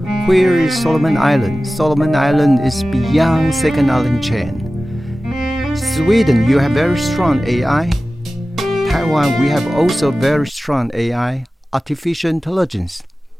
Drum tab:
HH |--------|--------|--------|xxxxxxxx|
SD |--------|--------|--------|--r---r-|
BD |--------|--------|--------|o--o----|